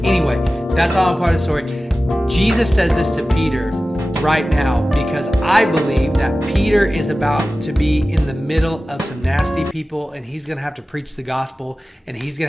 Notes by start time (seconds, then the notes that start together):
Already playing: C3 A#3 E4 F4 A4 F5
0.04 C2 C3 A#3 F4, closed hi-hat, maracas
0.09 D5
0.29 maracas
0.46 kick, closed hi-hat
0.68 D2 C3 A#3 F4, closed hi-hat, maracas
0.73 A#4
0.86 finger snap, closed hi-hat, maracas
0.90 cross-stick
1.09 maracas
1.27 F2, kick, closed hi-hat
1.51 C3, maracas
1.68 closed hi-hat, maracas
1.91 C2, kick, maracas
2.07 C2 C3 A#3 F4, closed hi-hat
2.12 G4
2.33 A#1, maracas
2.50 C2, finger snap, cross-stick, closed hi-hat, maracas
2.72 kick, maracas
2.89 D2 C3 A3 A#3 F4, kick, closed hi-hat, maracas
2.93 D5
3.12 maracas
3.16 cross-stick
3.30 G1 A2 F3 C4 A4, kick, closed hi-hat
3.72 F3 G3 C4 F4, closed hi-hat
3.95 A1, snare
4.14 snare, closed hi-hat
4.51 C2 D#4 C5, kick, closed hi-hat
4.76 G2
4.91 F4 D5, kick
4.96 closed hi-hat
5.33 kick, closed hi-hat
5.56 D#4 C5
5.73 D4 A#4, snare
5.77 closed hi-hat
5.97 F2, kick
6.15 D2 D4 A#4, kick, closed hi-hat
6.41 snare
6.56 G1, kick, closed hi-hat
6.96 G3 A3 C4 F4, closed hi-hat
7.20 A1
7.37 snare, closed hi-hat
7.76 C2, kick, closed hi-hat
8.01 G2
8.17 kick, closed hi-hat
8.58 kick, closed hi-hat
8.99 snare, closed hi-hat
9.23 F2
9.39 D#2 A#2 F#3 G#3 C#4 F4 C#5, kick, closed hi-hat
9.65 snare